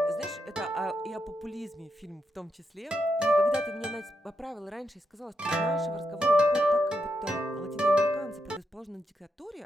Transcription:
Already playing: E3 A4 C5 D5 E5
0.23 C5
0.56 A4
2.91 E5
3.22 D5
3.54 G5
3.84 G5
5.39 C6 D6
5.45 G5 A5
5.51 E3 E5
6.22 D5
6.39 C5
6.55 G4 D5
6.89 A4 C5
7.27 C3 C5
7.79 D5
7.97 C5
8.50 A4

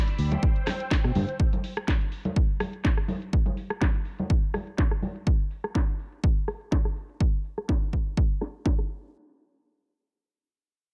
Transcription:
Already playing: D5 B5 E6
0.07 closed hi-hat, shaker
0.18 D2 C5 G5, open hi-hat
0.32 closed hi-hat, high conga, shaker
0.42 kick, shaker
0.56 closed hi-hat, shaker
0.67 cross-stick, snare, open hi-hat, high conga
0.80 closed hi-hat, shaker
0.91 kick, snare
1.04 B2, cross-stick
1.15 G2, open hi-hat, high conga, low conga
1.29 closed hi-hat, shaker
1.40 kick
1.53 closed hi-hat, high conga, shaker
1.64 open hi-hat
1.77 cross-stick, closed hi-hat
1.88 kick, snare, high conga, shaker
2.01 closed hi-hat, shaker
2.12 open hi-hat
2.25 closed hi-hat, high conga, shaker
2.36 kick
2.49 shaker
2.60 cross-stick, open hi-hat, high conga
2.73 closed hi-hat, shaker
2.84 kick, snare
2.97 cross-stick
3.08 open hi-hat, high conga
3.22 closed hi-hat, shaker
3.33 kick
3.46 closed hi-hat, high conga, shaker
3.57 open hi-hat
3.70 cross-stick, closed hi-hat
3.81 kick, snare, high conga, shaker
3.94 closed hi-hat, shaker
4.05 open hi-hat
4.18 closed hi-hat, high conga, shaker
4.30 kick, shaker
4.43 shaker
4.54 cross-stick, open hi-hat, high conga
4.67 closed hi-hat, shaker
4.78 kick, snare
4.91 cross-stick
5.02 open hi-hat, high conga
5.16 closed hi-hat, shaker
5.27 kick
5.40 closed hi-hat
5.51 open hi-hat
5.64 cross-stick, closed hi-hat
5.75 kick, snare
5.88 closed hi-hat
5.99 open hi-hat
6.12 closed hi-hat
6.24 kick
6.48 cross-stick, open hi-hat
6.61 closed hi-hat
6.72 kick, snare
6.85 cross-stick
6.96 open hi-hat
7.09 closed hi-hat
7.20 kick
7.34 closed hi-hat
7.45 open hi-hat
7.58 cross-stick, closed hi-hat
7.69 kick, snare
7.93 kick
8.06 closed hi-hat
8.17 kick
8.41 cross-stick, snare, open hi-hat
8.55 closed hi-hat
8.66 kick, snare
8.79 cross-stick
8.90 open hi-hat
9.03 closed hi-hat

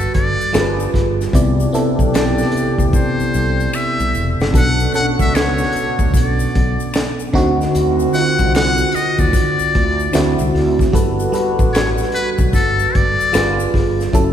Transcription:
Already playing: G3 F#4 A4 B4
0.00 shaker
0.14 G1 D5, kick, closed hi-hat
0.41 shaker
0.53 G1 F3 G3 D4 F4 G#4 A#4, finger snap, snare, closed hi-hat, shaker
0.61 B4
0.80 shaker
0.94 G1, kick, snare, closed hi-hat
1.21 snare, shaker
1.33 C2 C3 E3 B3 D4 E4 G4 D5, kick, closed hi-hat, shaker
1.60 shaker
1.73 B3 C4 E4 A4, closed hi-hat, shaker
1.99 B1, kick, shaker
2.14 D5, finger snap, snare, closed hi-hat, shaker
2.38 snare, shaker
2.52 muted fretless electric bass stroke, closed hi-hat
2.57 shaker
2.78 D2, kick, shaker
2.93 C5, kick, shaker
3.20 muted fretless electric bass stroke, shaker
3.34 C2, shaker
3.60 shaker
3.74 E5, finger snap, shaker
4.00 C2, shaker
4.15 E1, shaker
4.40 F#1, snare, shaker
4.53 B1 B2 B3 D4 F#4 A4 F#5, kick, closed hi-hat, shaker
4.80 shaker
4.93 B2 B3 C#4 A4 F#5, closed hi-hat, shaker
5.01 D4
5.19 C#2 E5, kick, shaker
5.35 C#5, finger snap, snare, closed hi-hat, shaker
5.58 shaker
5.62 snare
5.72 muted fretless electric bass stroke, closed hi-hat, shaker
5.99 D2, kick, shaker
6.14 B1 D5, kick, closed hi-hat, shaker
6.39 shaker
6.55 B1, kick, closed hi-hat
6.80 shaker
6.94 finger snap, snare, closed hi-hat, shaker
7.20 shaker
7.33 D2 D3 D#3 C4 D#4 F#4, kick, snare, closed hi-hat
7.61 snare, shaker
7.75 D2, closed hi-hat, shaker
8.00 shaker
8.13 D3 C4 D#4 F4 F#5, closed hi-hat, shaker
8.22 F#4
8.38 C2, kick, shaker
8.55 F#5, finger snap, snare, closed hi-hat, shaker
8.77 shaker
8.92 D#5, muted fretless electric bass stroke, closed hi-hat
8.96 shaker
9.18 D#2 D5, kick, shaker
9.33 kick, closed hi-hat, shaker
9.59 muted fretless electric bass stroke, shaker
9.75 D2, kick, closed hi-hat
10.00 shaker
10.13 D2 C3 D3 A3 C4 E4 F#4, finger snap, snare, closed hi-hat, shaker
10.39 C2, shaker
10.55 D2, snare, open hi-hat
10.79 kick, snare, shaker
10.93 G1 D3 G3 B3 F#4 A4 B4, kick, closed hi-hat, shaker
11.20 shaker
11.32 G3 F#4 A4 B4, closed hi-hat, shaker
11.59 A1, kick, shaker
11.73 C#5, finger snap, snare, closed hi-hat, shaker
11.98 snare, shaker
12.12 B4, muted fretless electric bass stroke, closed hi-hat, shaker
12.38 B1, kick, shaker
12.53 G1 A4, kick, closed hi-hat, shaker
12.79 shaker
12.95 G1 D5, kick, closed hi-hat
13.20 shaker
13.33 G1 D3 G3 B3 F4 G#4 B4, finger snap, snare, closed hi-hat, shaker
13.60 shaker
13.74 G1, kick, snare, open hi-hat
14.00 snare, shaker
14.13 F#1 C#3 F#3 A3 C#4 E4 A4, kick, closed hi-hat, shaker

